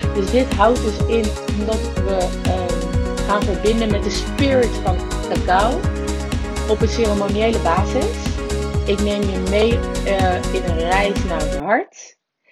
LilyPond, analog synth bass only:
\new Staff \with { instrumentName = "Analog synth bass" } { \clef bass \time 4/4 \key fis \mixolydian \tempo 4 = 124 cis,8 cis,8 gis,,8 cis,8 cis,8 cis,8 cis,8 cis,8 | fis,,8 fis,,8 fis,8 fis,,8 fis,,8 fis,,8 fis,,8 fis,,8 | gis,,8 gis,,8 gis,8 gis,,8 gis,,8 gis,,8 gis,,8 gis,,8 | cis,8 cis,8 gis,,8 cis,8 cis,8 cis,8 cis,8 cis,8 |
cis,8 cis,8 gis,,8 cis,8 cis,8 cis,8 cis,8 cis,8 | fis,,8 fis,,8 fis,8 fis,,8 fis,,8 fis,,8 fis,,8 fis,,8 | }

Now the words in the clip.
Dus dit houdt dus in dat we um, gaan verbinden met de spirit van cacao op een ceremoniële basis. Ik neem je mee uh, in een reis naar het hart.